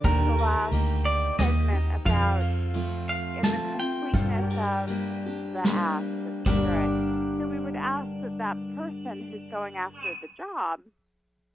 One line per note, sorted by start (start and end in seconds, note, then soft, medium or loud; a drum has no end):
0.04 0.54 D#2 medium
0.04 1.33 D#3 medium
0.04 0.27 D4 medium
0.04 2.05 G4 medium
0.04 1.09 A#4 medium
0.04 2.05 A#4 medium
0.04 kick medium
0.04 ride medium
0.27 2.05 D#4 medium
0.38 ride medium
0.72 1.29 D2 medium
0.72 1.36 A#3 medium
0.72 1.37 D#4 medium
0.72 1.37 G4 medium
0.72 ride medium
1.05 1.38 D5 medium
1.39 1.96 D#2 medium
1.39 1.71 D#3 medium
1.39 1.72 A#3 medium
1.39 1.72 D#4 medium
1.39 1.71 G4 medium
1.39 2.02 D#5 medium
1.39 snare medium
1.39 ride medium
1.73 2.06 D#4 soft
1.73 2.05 G4 medium
2.05 3.58 F2 medium
2.05 3.36 F2 medium
2.05 4.11 F4 medium
2.05 2.27 A#4 medium
2.05 4.13 C5 medium
2.05 2.70 F5 medium
2.05 kick medium
2.05 ride medium
2.27 4.12 A4 medium
2.40 ride medium
2.74 3.39 F3 medium
2.74 3.40 A3 medium
2.74 3.40 C4 medium
2.74 3.41 F4 medium
2.74 ride medium
3.09 3.44 F5 medium
3.43 3.77 F3 medium
3.43 3.77 A3 medium
3.43 3.78 C4 medium
3.43 3.77 F4 medium
3.43 3.79 A5 medium
3.43 snare medium
3.43 ride medium
3.79 4.14 C4 soft
3.79 4.13 F4 medium
3.79 5.61 G5 medium
4.14 5.83 G2 medium
4.14 5.57 G2 medium
4.14 4.31 F4 medium
4.14 4.38 A4 medium
4.14 4.33 C5 medium
4.14 kick medium
4.14 ride medium
4.31 4.43 F#4 medium
4.31 4.45 C#5 medium
4.38 6.45 A#4 medium
4.43 6.44 G4 medium
4.43 6.45 D5 medium
4.50 ride medium
4.87 5.24 G3 medium
4.87 5.25 A#3 soft
4.87 5.25 D4 soft
4.87 5.25 G4 medium
4.87 ride medium
5.26 5.64 D4 soft
5.26 5.64 G4 medium
5.65 6.42 G3 medium
5.65 6.43 A#3 medium
5.65 6.43 D4 medium
5.65 6.43 G4 medium
5.65 snare medium
5.65 ride medium
6.46 10.07 G1 medium
6.46 10.11 G2 medium
6.46 10.12 D3 medium
6.46 10.13 G3 medium
6.46 10.13 A#3 medium
6.46 10.14 D4 medium
6.46 10.09 G4 medium
6.46 10.15 G4 medium
6.46 10.10 A#4 medium
6.46 10.11 D5 medium
6.46 kick medium
6.46 floor tom medium
6.46 crash medium